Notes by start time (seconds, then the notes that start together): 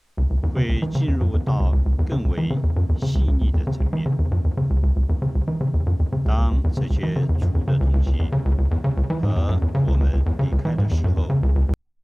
0.18 C#2
0.30 C#2
0.43 E2
0.56 C#3
0.69 C#2
0.82 E3
0.95 C#3
1.08 E2
1.21 F#2
1.34 E2
1.47 C#3
1.60 C#2
1.73 C#2
1.86 C#2
1.99 E2
2.11 C#3
2.24 C#2
2.37 E3
2.50 C#3
2.63 E2
2.76 F#2
2.89 E2
3.02 C#3
3.15 C#2
3.28 C#2
3.41 C#2
3.54 E2
3.67 C#3
3.80 C#2
3.93 E3
4.06 C#3
4.18 E2
4.31 F#2
4.44 E2
4.57 C#3
4.70 C#2
4.83 C#2
4.96 C#2
5.09 E2
5.22 C#3
5.35 C#2
5.48 E3
5.61 C#3
5.74 E2
5.86 F#2
5.99 E2
6.12 C#3
6.25 C#2
6.38 C#2
6.51 C#2
6.64 E2
6.77 C#3
6.90 C#2
7.03 E3
7.16 C#3
7.29 E2
7.42 F#2
7.55 E2
7.68 C#3
7.81 C#2
7.94 C#2
8.06 C#2
8.19 E2
8.32 C#3
8.45 C#2
8.58 C#2
8.71 E2
8.84 C#3
8.97 C#2
9.10 E3
9.23 G#2
9.36 E2
9.49 F#2
9.62 E2
9.75 C#3
9.88 C#2
10.00 C#2
10.13 C#2
10.26 E2
10.39 C#3
10.52 C#2
10.65 E3
10.78 G#2
10.91 E2
11.04 F#2
11.17 E2
11.30 C#3
11.43 C#2
11.56 C#2
11.69 C#2